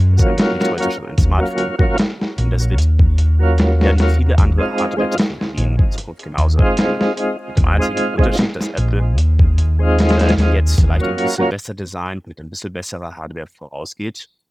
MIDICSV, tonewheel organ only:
0, 0, Header, 1, 2, 480
1, 0, Start_track
1, 0, Tempo, 800000
1, 709, Time_signature, 4, 2, 24, 8
1, 6907, End_track
2, 0, Start_track
2, 0, Title_t, "Tonewheel organ"
2, 0, Program_c, 0, 16
2, 105, Note_on_c, 0, 54, 72
2, 110, Note_on_c, 0, 58, 58
2, 119, Note_on_c, 0, 61, 64
2, 129, Note_on_c, 0, 65, 74
2, 436, Note_off_c, 0, 54, 0
2, 438, Note_off_c, 0, 58, 0
2, 442, Note_off_c, 0, 61, 0
2, 448, Note_off_c, 0, 65, 0
2, 460, Note_on_c, 0, 54, 66
2, 470, Note_on_c, 0, 58, 59
2, 480, Note_on_c, 0, 61, 58
2, 485, Note_on_c, 0, 65, 75
2, 578, Note_off_c, 0, 54, 0
2, 583, Note_off_c, 0, 58, 0
2, 588, Note_off_c, 0, 61, 0
2, 590, Note_off_c, 0, 65, 0
2, 829, Note_on_c, 0, 54, 78
2, 838, Note_on_c, 0, 58, 75
2, 846, Note_on_c, 0, 61, 70
2, 855, Note_on_c, 0, 65, 87
2, 1042, Note_off_c, 0, 54, 0
2, 1046, Note_off_c, 0, 58, 0
2, 1051, Note_off_c, 0, 61, 0
2, 1055, Note_off_c, 0, 65, 0
2, 1072, Note_on_c, 0, 54, 97
2, 1081, Note_on_c, 0, 58, 91
2, 1087, Note_on_c, 0, 61, 88
2, 1097, Note_on_c, 0, 65, 109
2, 1173, Note_off_c, 0, 54, 0
2, 1177, Note_off_c, 0, 58, 0
2, 1181, Note_off_c, 0, 61, 0
2, 1185, Note_off_c, 0, 65, 0
2, 2034, Note_on_c, 0, 54, 71
2, 2040, Note_on_c, 0, 58, 64
2, 2050, Note_on_c, 0, 61, 61
2, 2059, Note_on_c, 0, 65, 72
2, 2360, Note_off_c, 0, 54, 0
2, 2363, Note_off_c, 0, 58, 0
2, 2368, Note_off_c, 0, 61, 0
2, 2373, Note_off_c, 0, 65, 0
2, 2385, Note_on_c, 0, 54, 68
2, 2394, Note_on_c, 0, 58, 62
2, 2402, Note_on_c, 0, 61, 60
2, 2414, Note_on_c, 0, 65, 76
2, 2500, Note_off_c, 0, 54, 0
2, 2505, Note_off_c, 0, 58, 0
2, 2509, Note_off_c, 0, 61, 0
2, 2515, Note_off_c, 0, 65, 0
2, 2748, Note_on_c, 0, 56, 79
2, 2755, Note_on_c, 0, 60, 70
2, 2763, Note_on_c, 0, 63, 70
2, 2776, Note_on_c, 0, 65, 89
2, 2962, Note_off_c, 0, 56, 0
2, 2965, Note_off_c, 0, 60, 0
2, 2969, Note_off_c, 0, 63, 0
2, 2975, Note_off_c, 0, 65, 0
2, 2980, Note_on_c, 0, 56, 99
2, 2988, Note_on_c, 0, 60, 93
2, 2998, Note_on_c, 0, 63, 89
2, 3008, Note_on_c, 0, 65, 108
2, 3087, Note_off_c, 0, 56, 0
2, 3091, Note_off_c, 0, 60, 0
2, 3096, Note_off_c, 0, 63, 0
2, 3101, Note_off_c, 0, 65, 0
2, 3944, Note_on_c, 0, 56, 75
2, 3952, Note_on_c, 0, 60, 67
2, 3961, Note_on_c, 0, 63, 64
2, 3971, Note_on_c, 0, 65, 78
2, 4275, Note_off_c, 0, 56, 0
2, 4279, Note_off_c, 0, 60, 0
2, 4284, Note_off_c, 0, 63, 0
2, 4288, Note_off_c, 0, 65, 0
2, 4293, Note_on_c, 0, 56, 64
2, 4302, Note_on_c, 0, 60, 65
2, 4312, Note_on_c, 0, 63, 63
2, 4320, Note_on_c, 0, 65, 75
2, 4414, Note_off_c, 0, 56, 0
2, 4419, Note_off_c, 0, 60, 0
2, 4424, Note_off_c, 0, 63, 0
2, 4428, Note_off_c, 0, 65, 0
2, 4667, Note_on_c, 0, 56, 81
2, 4676, Note_on_c, 0, 60, 71
2, 4682, Note_on_c, 0, 63, 74
2, 4692, Note_on_c, 0, 65, 87
2, 4881, Note_off_c, 0, 56, 0
2, 4886, Note_off_c, 0, 60, 0
2, 4889, Note_off_c, 0, 63, 0
2, 4893, Note_off_c, 0, 65, 0
2, 4907, Note_on_c, 0, 56, 103
2, 4916, Note_on_c, 0, 60, 91
2, 4925, Note_on_c, 0, 63, 92
2, 4934, Note_on_c, 0, 65, 107
2, 5011, Note_off_c, 0, 56, 0
2, 5015, Note_off_c, 0, 60, 0
2, 5019, Note_off_c, 0, 63, 0
2, 5024, Note_off_c, 0, 65, 0
2, 5873, Note_on_c, 0, 56, 68
2, 5879, Note_on_c, 0, 60, 66
2, 5888, Note_on_c, 0, 63, 64
2, 5898, Note_on_c, 0, 65, 80
2, 6200, Note_off_c, 0, 56, 0
2, 6203, Note_off_c, 0, 60, 0
2, 6207, Note_off_c, 0, 63, 0
2, 6212, Note_off_c, 0, 65, 0
2, 6226, Note_on_c, 0, 56, 65
2, 6234, Note_on_c, 0, 60, 59
2, 6245, Note_on_c, 0, 63, 58
2, 6254, Note_on_c, 0, 65, 69
2, 6341, Note_off_c, 0, 56, 0
2, 6345, Note_off_c, 0, 60, 0
2, 6350, Note_off_c, 0, 63, 0
2, 6355, Note_off_c, 0, 65, 0
2, 6591, Note_on_c, 0, 54, 71
2, 6598, Note_on_c, 0, 58, 74
2, 6606, Note_on_c, 0, 61, 67
2, 6616, Note_on_c, 0, 65, 81
2, 6803, Note_off_c, 0, 54, 0
2, 6807, Note_off_c, 0, 58, 0
2, 6811, Note_off_c, 0, 61, 0
2, 6816, Note_off_c, 0, 65, 0
2, 6828, Note_on_c, 0, 54, 91
2, 6836, Note_on_c, 0, 58, 88
2, 6846, Note_on_c, 0, 61, 84
2, 6854, Note_on_c, 0, 65, 100
2, 6907, Note_off_c, 0, 54, 0
2, 6907, Note_off_c, 0, 58, 0
2, 6907, Note_off_c, 0, 61, 0
2, 6907, Note_off_c, 0, 65, 0
2, 6907, End_track
0, 0, End_of_file